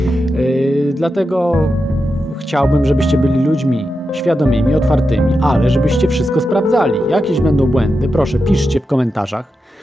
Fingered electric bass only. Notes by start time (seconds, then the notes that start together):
0.07 C#2
1.53 F#1
1.90 F1
2.63 C#2
2.99 D#2
4.45 G#1
4.82 C2
5.18 D2
5.55 B1
5.92 C#2
7.39 F#1
7.75 F1
8.33 F#1
8.49 C#2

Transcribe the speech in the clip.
Yy, dlatego chciałbym, żebyście byli ludźmi świadomymi, otwartymi, ale żebyście wszystko sprawdzali. Jakieś będą błędy, proszę piszcie w komentarzach